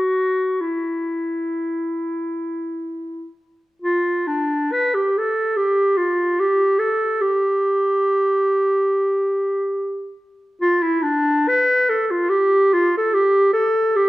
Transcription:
Already playing: F#4
0.61 E4
3.82 F4
4.28 D4
4.72 B4
4.94 G4
5.18 A4
5.56 G4
5.97 F4
6.40 G4
6.79 A4
7.21 G4
10.62 F4
10.83 E4
11.03 D4
11.48 B4
11.90 A4
12.11 F4
12.30 G4
12.73 F4
12.98 A4
13.14 G4
13.53 A4
13.96 G4

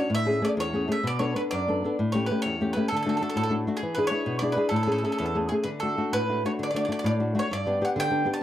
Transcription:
Already playing: C#5
0.10 A2
0.15 E5
0.26 A3 C#4 G#4
0.42 A3 C#4 G#4 D5
0.57 E2 C#5
0.73 A3 C#4 G#4
0.88 A3 C#4 G#4 E5
1.03 B2 D5
1.19 B3 D4 A4 C#5
1.35 B3 D4 A4 B4
1.51 F#2 D5
1.68 B3 D4 A4
1.84 B3 D4 A4
1.99 A2
2.12 A3 C#4 G4 C#5
2.26 B4
2.30 A3 C#4 G4
2.42 E2 C#5
2.61 A3 C#4 G4
2.73 A3 B4
2.77 C#4 G4
2.88 D3 A4
2.97 A4
3.02 A3 D4 A4
3.07 F#4 A4
3.17 A4
3.21 A3 D4 F#4 A4
3.29 A4
3.36 A2 A4
3.43 A4
3.50 A3 D4 F#4
3.67 A3 D4 F#4
3.77 G#4
3.83 E3
3.95 D4 E4 G#4 B4
4.07 D4 C#5
4.11 E4 G#4
4.26 B2
4.39 D4 E4 D5
4.43 G#4
4.52 D4 B4
4.57 E4 G#4
4.69 A2 A4
4.76 A4
4.83 A3 A4
4.87 C#4 G#4
4.92 A4
4.98 A4
5.03 A3 C#4 G#4 A4
5.12 A4
5.18 E2 A4
5.26 A4
5.35 A3 C#4 G#4
5.49 A3 C#4 G#4
5.64 D3 B4
5.80 A3 D4 F#4 A4
5.97 A3 D4 F#4
6.13 A2 B4
6.29 A3 D4 F#4
6.45 A3 D4 F#4 C#5
6.59 D3
6.63 D5
6.71 A3 D5
6.75 D4 F#4 D5
6.85 A3 D4 D5
6.90 F#4 D5
6.99 D5
7.04 A2 D5
7.20 A3 D4 F#4
7.35 A3 D4 F#4
7.39 C#5
7.51 G2 D5
7.66 B3 D4 G4
7.81 B3 D4 G4 F#5
7.96 D3 G5
8.10 B3 D4 G4
8.25 B3 D4 G4
8.34 A5

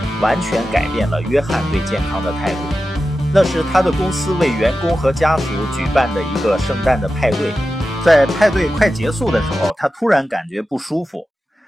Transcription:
0.02 A1 A2, kick, open hi-hat
0.29 open hi-hat
0.52 snare, open hi-hat
0.76 D2 D3, kick, open hi-hat
1.00 A1 A2, kick, open hi-hat
1.25 A1 A2, open hi-hat
1.49 D#2 D#3, snare, open hi-hat
1.73 G2 G3, kick, open hi-hat
1.97 D2 D3, kick, open hi-hat
2.23 open hi-hat
2.46 snare, open hi-hat
2.71 G2 G3, kick, open hi-hat
2.95 D2 D3, kick, open hi-hat
3.19 D2 D3, open hi-hat
3.42 C2 C3, snare, open hi-hat
3.69 open hi-hat
3.92 D2 D3, kick, open hi-hat
4.17 open hi-hat
4.41 snare, open hi-hat
4.65 G2 G3, kick, open hi-hat
4.89 D2 D3, kick, open hi-hat
5.14 D2 D3, open hi-hat
5.37 C2 C3, snare, open hi-hat
5.62 open hi-hat
5.85 D2 D3, kick, open hi-hat
6.11 open hi-hat
6.35 snare, open hi-hat
6.59 G2 G3, kick, open hi-hat
6.83 D2 D3, kick, open hi-hat
7.07 D2 D3, open hi-hat
7.30 G#2 G#3, snare, open hi-hat
7.56 C3 C4, kick, open hi-hat
7.80 A1 A2, kick, open hi-hat
8.05 open hi-hat
8.29 snare, open hi-hat
8.52 D2 D3, kick, open hi-hat
8.76 A1 A2, kick, open hi-hat
9.01 A1 A2, open hi-hat
9.26 D#2 D#3, high tom
9.38 kick
9.50 G2 G3, snare
9.63 snare

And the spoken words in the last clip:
完全改变了约翰对健康的态度。那是他的公司为员工和家属举办的一个圣诞的派对，在派对快结束的时候，他突然感觉不舒服，